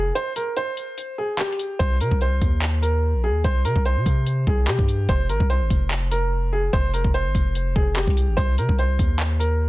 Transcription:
Already playing: 808-style bass F1, upright piano G#4
0.15 upright piano C5, closed hi-hat
0.36 upright piano A#4, closed hi-hat
0.57 upright piano C5, closed hi-hat
0.77 closed hi-hat
0.98 closed hi-hat
1.18 upright piano G#4
1.39 upright piano G4, clap, closed hi-hat
1.46 closed hi-hat
1.53 closed hi-hat
1.59 closed hi-hat
1.79 808-style bass C2, upright piano C5, kick, closed hi-hat
2.00 808-style bass C3, upright piano A#4, closed hi-hat
2.11 808-style bass C2, kick
2.21 upright piano C5, closed hi-hat
2.42 808-style bass D#2, kick, closed hi-hat
2.62 clap, closed hi-hat
2.82 upright piano A#4, closed hi-hat
3.14 808-style bass A#1
3.24 upright piano G#4
3.29 808-style bass D#2
3.44 808-style bass C2, upright piano C5, kick, closed hi-hat
3.65 808-style bass C3, upright piano A#4, closed hi-hat
3.76 808-style bass C2, kick
3.85 upright piano C5, closed hi-hat
3.96 808-style bass C3
4.06 808-style bass C3, kick, closed hi-hat
4.27 closed hi-hat
4.47 808-style bass C2, upright piano G#4, kick
4.68 808-style bass C3, upright piano G4, clap, closed hi-hat
4.79 808-style bass G2, kick
4.88 closed hi-hat
5.09 808-style bass F1, upright piano C5, kick, closed hi-hat
5.29 808-style bass G#1, upright piano A#4, closed hi-hat
5.40 808-style bass C2, kick
5.50 upright piano C5, closed hi-hat
5.61 808-style bass G#1
5.70 808-style bass F1, kick, closed hi-hat
5.91 clap, closed hi-hat
6.11 upright piano A#4, closed hi-hat
6.53 upright piano G#4
6.73 808-style bass F1, upright piano C5, kick, closed hi-hat
6.94 upright piano A#4, closed hi-hat
7.04 808-style bass F1, kick
7.14 upright piano C5, closed hi-hat
7.25 808-style bass G#1
7.35 808-style bass F1, kick, closed hi-hat
7.55 closed hi-hat
7.76 808-style bass F1, upright piano G#4, kick
7.96 upright piano G4, clap, closed hi-hat
8.03 closed hi-hat
8.07 808-style bass C2, kick, closed hi-hat
8.17 closed hi-hat
8.28 808-style bass G#1
8.37 808-style bass C2, upright piano C5, kick, closed hi-hat
8.58 808-style bass C3, upright piano A#4, closed hi-hat
8.69 808-style bass C2, kick
8.79 upright piano C5, closed hi-hat
8.99 808-style bass D#2, kick, closed hi-hat
9.20 clap, closed hi-hat
9.39 upright piano A#4, closed hi-hat

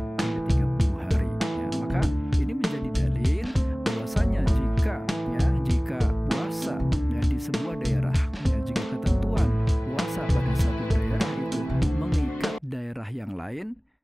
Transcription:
Already playing: grand piano A2
0.18 grand piano E3, snare, closed hi-hat
0.37 muted upright bass stroke
0.50 upright bass C2, kick, closed hi-hat
0.80 kick, closed hi-hat
1.11 upright bass A1, grand piano A3, kick, closed hi-hat
1.40 grand piano E3, snare, closed hi-hat
1.72 grand piano C3, closed hi-hat
1.90 upright bass C2
2.02 upright bass D2, grand piano D3, kick, closed hi-hat
2.33 kick, closed hi-hat
2.64 grand piano A3, snare, closed hi-hat
2.82 muted upright bass stroke
2.94 upright bass C2, closed hi-hat
3.25 kick, closed hi-hat
3.43 muted upright bass stroke, snare
3.55 upright bass D2, grand piano C4, kick, closed hi-hat
3.86 grand piano A3, snare, closed hi-hat
4.16 upright bass G1, grand piano F#3, kick, closed hi-hat
4.46 upright bass A1, grand piano A2, kick, closed hi-hat
4.78 kick, closed hi-hat
5.08 grand piano E3, snare, closed hi-hat
5.27 muted upright bass stroke
5.39 upright bass C2, kick, closed hi-hat
5.70 kick, closed hi-hat
6.00 upright bass A1, grand piano A3, kick, closed hi-hat
6.30 grand piano E3, snare, closed hi-hat
6.61 grand piano C3, closed hi-hat
6.80 upright bass C2
6.92 upright bass D2, grand piano D3, kick, closed hi-hat
7.22 kick, closed hi-hat
7.54 grand piano A3, snare, closed hi-hat
7.71 muted upright bass stroke
7.84 upright bass C2, closed hi-hat
8.14 kick, closed hi-hat
8.33 muted upright bass stroke, snare
8.45 upright bass D2, grand piano C4, kick, closed hi-hat
8.76 grand piano A3, snare, closed hi-hat
9.06 upright bass G1, grand piano F#3, kick, closed hi-hat
9.36 upright bass A1, grand piano A2, string section A3 C4 E4 B4, kick, closed hi-hat
9.67 kick, closed hi-hat
9.98 grand piano E3, snare, closed hi-hat
10.16 muted upright bass stroke
10.29 upright bass C2, kick, closed hi-hat
10.59 kick, closed hi-hat
10.90 upright bass A1, grand piano A3, kick, closed hi-hat
11.20 grand piano E3, snare, closed hi-hat
11.51 grand piano C3, closed hi-hat
11.70 upright bass C2
11.82 upright bass D2, grand piano D3, string section A3 D4 F#4 C5, kick, closed hi-hat
12.12 kick, closed hi-hat
12.43 grand piano A3, snare, closed hi-hat

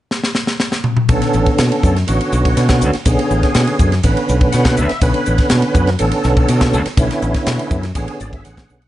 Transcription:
0.11 snare
0.24 snare
0.35 snare
0.47 snare
0.60 snare
0.72 snare
0.84 mid tom
0.97 mid tom
1.09 fingered electric bass B1, tonewheel organ D3 B3 C#4 A4, kick, hi-hat pedal, ride
1.22 snare, ride
1.33 fingered electric bass A1, hi-hat pedal
1.46 kick, ride
1.58 fingered electric bass B2, snare, hi-hat pedal, ride
1.72 ride
1.83 fingered electric bass F#2, kick, hi-hat pedal
1.96 snare, ride
2.07 fingered electric bass A1, tonewheel organ D3 B3 C#4 F#4, hi-hat pedal, ride
2.21 ride
2.32 fingered electric bass B1, hi-hat pedal
2.45 kick, ride
2.57 fingered electric bass B2, snare, hi-hat pedal, ride
2.69 kick, snare, ride
2.81 fingered electric bass D2, hi-hat pedal
2.93 snare, ride
3.05 fingered electric bass B1, tonewheel organ D3 B3 C#4 G#4, kick, hi-hat pedal, ride
3.19 ride
3.30 fingered electric bass A1, hi-hat pedal
3.43 kick, snare, ride
3.55 fingered electric bass B2, snare, hi-hat pedal, ride
3.67 ride
3.79 fingered electric bass F#2, kick, hi-hat pedal
3.92 snare, ride
4.03 fingered electric bass A1, tonewheel organ D3 B3 C#4 B4, kick, hi-hat pedal, ride
4.17 ride
4.29 fingered electric bass B1, hi-hat pedal
4.41 kick, ride
4.52 fingered electric bass B2, tonewheel organ F#5, snare, hi-hat pedal, ride
4.65 kick, snare, ride
4.77 fingered electric bass D2, tonewheel organ E5, hi-hat pedal
4.89 muted fingered electric bass stroke, snare, ride
5.01 fingered electric bass B1, tonewheel organ D3 B3 C#4 B4, kick, hi-hat pedal, ride
5.14 ride
5.25 fingered electric bass A1, hi-hat pedal
5.38 kick, snare, ride
5.50 fingered electric bass B2, snare, hi-hat pedal, ride
5.62 ride
5.74 fingered electric bass F#2, kick, hi-hat pedal
5.87 snare, ride
5.99 fingered electric bass A1, tonewheel organ D3 B3 C#4 A4, hi-hat pedal, ride
6.12 ride
6.24 fingered electric bass B1, snare, hi-hat pedal
6.37 kick, ride
6.48 fingered electric bass B2, hi-hat pedal, ride
6.61 kick, snare, ride
6.73 fingered electric bass D2, hi-hat pedal
6.86 snare, ride
6.97 fingered electric bass B1, tonewheel organ D3 B3 C#4 E4, kick, hi-hat pedal, ride
7.11 snare, ride
7.22 fingered electric bass A1, hi-hat pedal
7.34 kick, snare, ride
7.46 fingered electric bass B2, snare, hi-hat pedal, ride
7.59 ride
7.71 fingered electric bass F#2, kick, hi-hat pedal
7.83 snare, ride
7.95 fingered electric bass A1, tonewheel organ D3 B3 C#4 G#4, kick, hi-hat pedal, ride
8.08 ride
8.20 fingered electric bass G#1, tonewheel organ D5, hi-hat pedal
8.33 tonewheel organ E5, kick, ride
8.44 fingered electric bass A1, tonewheel organ F#5, snare, hi-hat pedal, ride
8.57 kick, snare, ride
8.69 fingered electric bass B1, hi-hat pedal
8.82 ride

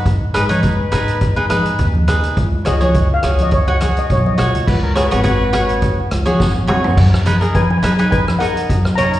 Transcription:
Already playing: steel pan F#5
0.06 upright bass G#2, kick, closed hi-hat
0.34 upright bass G#2, cavaquinho D#4 G#4 B4, trumpet B4, cross-stick, closed hi-hat
0.49 cavaquinho D#4 G#4 B4, trumpet C#5, closed hi-hat, high conga
0.62 trumpet B4, kick, closed hi-hat, low conga
0.92 upright bass G#2, cavaquinho D#4 G#4 B4, cross-stick, closed hi-hat, low conga
1.08 closed hi-hat
1.21 kick, closed hi-hat
1.36 cavaquinho D#4 G#4 B4
1.50 cavaquinho D#4 G#4 B4, cross-stick, closed hi-hat, high conga
1.65 closed hi-hat
1.79 upright bass D#2, kick, closed hi-hat
1.95 high conga
2.08 cavaquinho D#4 G#4 B4, cross-stick, closed hi-hat, low conga
2.23 closed hi-hat
2.37 upright bass C#2, kick, closed hi-hat
2.65 upright bass C#2, cavaquinho F#4 G#4 C#5, steel pan D#5, cross-stick, closed hi-hat, low conga
2.81 cavaquinho F#4 G#4 C#5, steel pan C#5, closed hi-hat, high conga
2.94 kick, closed hi-hat, low conga
3.14 steel pan F5
3.23 upright bass C#2, cavaquinho F#4 G#4 C#5, cross-stick, closed hi-hat, low conga
3.39 closed hi-hat, high conga
3.43 steel pan D#5
3.51 steel pan C#5, kick, closed hi-hat
3.68 cavaquinho F#4 G#4 C#5, steel pan F#5
3.81 cavaquinho F#4 G#4 C#5, cross-stick, closed hi-hat, high conga
3.97 steel pan D#5, closed hi-hat
4.10 upright bass B1, steel pan C#5, kick, closed hi-hat
4.26 steel pan D#5, high conga
4.38 upright bass C#2, cavaquinho F#4 G#4 C#5, cross-stick, closed hi-hat, low conga
4.55 closed hi-hat, low conga
4.67 upright bass C#2, trumpet B4, kick, crash
4.82 trumpet A#4
4.95 cavaquinho F#4 G#4 C#5, trumpet B4, cross-stick, closed hi-hat
5.11 upright bass G#1, cavaquinho F#4 G#4 C#5, closed hi-hat
5.24 cavaquinho F#4 G#4 C#5, kick, closed hi-hat
5.53 cavaquinho F#4 G#4 C#5, cross-stick, closed hi-hat, low conga
5.69 closed hi-hat
5.82 kick, closed hi-hat
6.11 upright bass C#2, cross-stick, closed hi-hat
6.26 cavaquinho F#4 G#4 C#5, closed hi-hat, high conga
6.40 upright bass G#1, kick, snare, low conga
6.56 high conga
6.67 upright bass F2, cavaquinho F#4 G#4 C#5, mid tom, low conga
6.84 floor tom
6.97 upright bass F#2, kick, crash
7.12 upright bass F#2, cross-stick
7.26 cavaquinho D#4 G#4 B4, closed hi-hat, high conga, low conga
7.41 cavaquinho D#4 G#4 A#4, closed hi-hat
7.55 steel pan B4 G#5, kick, closed hi-hat, high conga
7.62 steel pan G#5
7.70 steel pan G#5, high conga
7.78 steel pan G#5
7.83 upright bass F#3, cavaquinho D#4 G#4 B4, steel pan G#5, cross-stick, closed hi-hat, low conga
7.92 steel pan G#5
7.99 cavaquinho D#4 G#4 B4, steel pan G#5, closed hi-hat
8.11 steel pan B4 G#5, kick, closed hi-hat
8.28 cross-stick, high conga
8.39 cavaquinho D#4 G#4 D#5, steel pan A#4 F#5, closed hi-hat
8.57 closed hi-hat
8.70 upright bass F#2, kick, closed hi-hat
8.85 cross-stick
8.95 cavaquinho D#4 G#4 A#4, steel pan C#5 A#5, closed hi-hat, low conga
9.03 steel pan A#5
9.12 steel pan A#5, closed hi-hat

